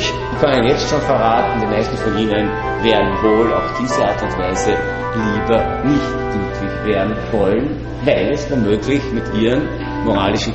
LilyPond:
<<
  \new Staff \with { instrumentName = "Flute" } { \time 2/4 \key e \minor \tempo 4 = 92 b''16 a''16 fis''16 g''16 fis''16 b''16 g''16 a''16 | g''8 e''16 fis''16 e''16 fis''16 g''16 a''16 | \key g \major g''16 a''8 b''16 c'''16 d'''8 c'''16 | b''16 g''16 a''16 fis''16 g''8. b''16 |
a''16 g''8 fis''16 e''8 g''8 | d''4. r8 | e''4 d''4~ | d''4 b'4 | }
  \new Staff \with { instrumentName = "Oboe" } { \time 2/4 \key e \minor e''16 c''16 a'16 b'16 a'16 dis''16 b'16 c''16 | b'8 g'16 a'16 g'16 a'16 b'16 c''16 | \key g \major c''16 c''8 d''16 e''16 fis''8 e''16 | d''16 b'16 c''16 a'16 b'8. d''16 |
c''16 b'8 a'16 g'8 b'8 | g'4. r8 | g''16 b''16 g''16 b''16 g''16 b''16 g''16 b''16 | g''16 b''16 g''16 b''16 g''16 b''16 g''16 b''16 | }
  \new Staff \with { instrumentName = "Clarinet" } { \time 2/4 \key e \minor g'4 b'4 | g'4 a'4 | \key g \major g'4 e''4 | d''8 r8 b'4 |
a'4 g'4 | b'4. r8 | e'16 d'8 d''16 b'16 a'16 fis'16 g'16 | a'16 g'16 fis'16 e'16 d'8. fis'16 | }
  \new Staff \with { instrumentName = "French horn" } { \time 2/4 \key e \minor g8 g8 a8 a8 | g8 g8 g8 g8 | \key g \major e8 e8 e8 e8 | fis8 fis8 b8 b8 |
b4 b4 | b4 fis8 r8 | d'16 b16 d'16 b16 d'16 b16 d'16 b16 | b16 d'16 b16 d'16 b16 d'16 b16 d'16 | }
  \new Staff \with { instrumentName = "Bassoon" } { \clef bass \time 2/4 \key e \minor e,8 e,8 dis,8 dis,8 | e,8 e,8 e,8 e,8 | \key g \major c,8 c,8 c,8 c,8 | d,8 d,8 g,8 g,8 |
c4 e4 | d4 d8 r8 | g,4 g,4 | b,4 b,4 | }
>>